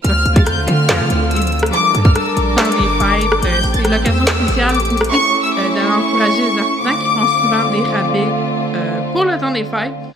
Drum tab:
HH |x-----------x-----x-----x-----------x-----------x-----------x-----------x--x--x--x--x---x---x---|x-----------x-----------x-----------x-----------x---x---x---------------x-----------x-----------|x-----------x-----x-----x-----------x-----------x-----------x-----------x--x--x--x--x---x---x---|------------------------------------------------------------------------------------------------|
CP |------------------------------------------------x-----------------------------------------------|------------------------------------------------x-----------------------------------------------|------------------------------------------------x-----------------------------------------------|------------------------------------------------------------------------------------------------|
SD |------------------------r-----------------------o-----------------------------------------r-----|------------------------r-----------------------o-----------------------------------------r-----|------------------------r-----------------------o-----------------------------------------r-----|------------------------------------------------------------------------------------------------|
BD |------------------o-----------------------------------------------------------------------------|------------------o-----------------------------------------------------------------------------|------------------------------------------------------------------------------------------------|------------------------------------------------------------------------------------------------|

HH |------------------------------------------------------------------------------------------------|------------------------------------------------------------------------------------------------|
CP |------------------------------------------------------------------------------------------------|------------------------------------------------------------------------------------------------|
SD |------------------------------------------------------------------------------------------------|------------------------------------------------------------------------------------------------|
BD |------------------------------------------------------------------------------------------------|------------------------------------------------------------------------------------------------|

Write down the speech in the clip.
cosplays spéciales, édition euh, temps des fêtes. Euh, c'est l'occasion spéciale aussi euh, d'aller encourager les artisans qui font souvent des rabais pour le temps des fêtes.